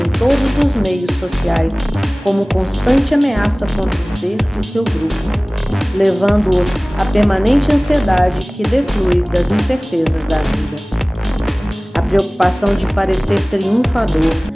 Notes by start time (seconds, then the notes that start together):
Already playing: A#3 A4 D5
0.04 G2, kick, closed hi-hat, shaker
0.14 kick, snare, closed hi-hat, shaker
0.28 G1, snare, closed hi-hat, shaker
0.38 open hi-hat, shaker
0.46 snare
0.52 closed hi-hat, shaker
0.61 G1 A5, kick, closed hi-hat, shaker
0.76 closed hi-hat, shaker
0.85 open hi-hat, shaker
1.00 shaker
1.09 kick, snare, closed hi-hat, shaker
1.23 closed hi-hat
1.32 F1, snare, open hi-hat, shaker
1.46 A1, shaker
1.56 kick, closed hi-hat, shaker
1.70 closed hi-hat
1.79 open hi-hat, shaker
1.94 G2, closed hi-hat, shaker
2.03 kick, snare, closed hi-hat, shaker
2.17 closed hi-hat, shaker
2.26 open hi-hat, shaker
2.41 shaker
2.50 G1, kick, closed hi-hat, shaker
2.65 closed hi-hat, shaker
2.74 open hi-hat, shaker
2.88 F1, snare, shaker
2.97 kick, snare, closed hi-hat, shaker
3.12 closed hi-hat
3.21 open hi-hat, shaker
3.35 A1, shaker
3.45 kick, closed hi-hat, shaker
3.59 closed hi-hat
3.68 open hi-hat, shaker
3.82 A1, closed hi-hat, shaker
3.92 kick, snare, closed hi-hat, shaker
4.06 closed hi-hat, shaker
4.16 open hi-hat, shaker
4.30 shaker
4.39 G1 G5, kick, closed hi-hat, shaker
4.54 closed hi-hat, shaker
4.63 open hi-hat, shaker
4.76 shaker
4.86 kick, snare, closed hi-hat, shaker
5.01 closed hi-hat
5.10 F1, snare, open hi-hat, shaker
5.24 A1, shaker
5.34 kick, closed hi-hat, shaker
5.48 closed hi-hat
5.57 open hi-hat, shaker
5.72 G2, closed hi-hat, shaker
5.81 kick, snare, closed hi-hat, shaker
5.94 closed hi-hat, shaker
6.04 open hi-hat, shaker
6.19 shaker
6.28 G1, kick, closed hi-hat, shaker
6.43 closed hi-hat, shaker
6.52 open hi-hat, shaker
6.66 F1, snare, shaker
6.76 kick, snare, closed hi-hat, shaker
6.90 G1, closed hi-hat, shaker
6.99 open hi-hat, shaker
7.14 closed hi-hat, shaker
7.23 G1, kick, closed hi-hat, shaker
7.37 closed hi-hat
7.46 open hi-hat, shaker
7.60 closed hi-hat, shaker
7.70 G1, kick, snare, closed hi-hat, shaker
7.84 closed hi-hat, shaker
7.94 open hi-hat, shaker
8.08 A#1, shaker
8.17 G1 A5, kick, closed hi-hat, shaker
8.31 closed hi-hat, shaker
8.41 open hi-hat, shaker
8.55 shaker
8.64 kick, snare, closed hi-hat, shaker
8.79 closed hi-hat
8.88 F1, snare, open hi-hat, shaker
9.02 A1, shaker
9.12 kick, closed hi-hat, shaker
9.26 closed hi-hat
9.35 open hi-hat, shaker
9.50 G2, closed hi-hat, shaker
9.59 kick, snare, closed hi-hat, shaker
9.73 closed hi-hat, shaker
9.83 open hi-hat, shaker
9.96 shaker
10.06 G1, kick, closed hi-hat, shaker
10.21 closed hi-hat, shaker
10.30 open hi-hat, shaker
10.44 F1, snare, shaker
10.53 kick, snare, closed hi-hat, shaker
10.68 closed hi-hat
10.77 open hi-hat, shaker
10.91 A1, shaker
11.01 kick, closed hi-hat, shaker
11.15 closed hi-hat
11.25 open hi-hat, shaker
11.39 A1, closed hi-hat, shaker
11.48 kick, snare, closed hi-hat, shaker
11.62 closed hi-hat, shaker
11.71 open hi-hat, shaker
11.86 shaker
11.95 G1 E5, kick, closed hi-hat, shaker
12.09 closed hi-hat, shaker
12.19 open hi-hat, shaker
12.33 shaker
12.42 kick, snare, closed hi-hat, shaker
12.57 closed hi-hat
12.66 F1, snare, open hi-hat, shaker
12.80 A1, shaker
12.90 kick, closed hi-hat, shaker
13.04 closed hi-hat
13.13 open hi-hat, shaker
13.28 G2, closed hi-hat, shaker
13.37 kick, snare, closed hi-hat, shaker
13.51 closed hi-hat, shaker
13.61 open hi-hat, shaker
13.75 shaker
13.84 G1, kick, closed hi-hat, shaker
13.99 closed hi-hat, shaker
14.08 open hi-hat, shaker
14.22 F1, snare, closed hi-hat, shaker
14.31 kick, snare, closed hi-hat, shaker
14.46 G1, closed hi-hat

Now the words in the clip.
em todos os meios sociais como constante ameaça contra o ser e seu grupo, levando-os à permanente ansiedade que deflui das incertezas da vida a preocupação de parecer triunfador,